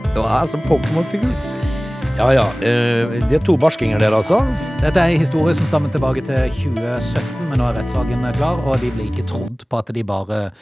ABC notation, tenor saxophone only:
X:1
M:4/4
L:1/16
Q:1/4=76
K:Bphr
V:1 name="Tenor saxophone"
A,2 E4 D4 C4 z2 | A,2 E4 D4 C4 z2 | A,2 E D3 B,8 z2 |]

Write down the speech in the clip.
Ja, altså Pokémon-figur. Ja ja. De er to barskinger dere altså. Dette er en historie som stammer tilbake til 2017, men nå er rettssaken klar, og de ble ikke trodd på at de bare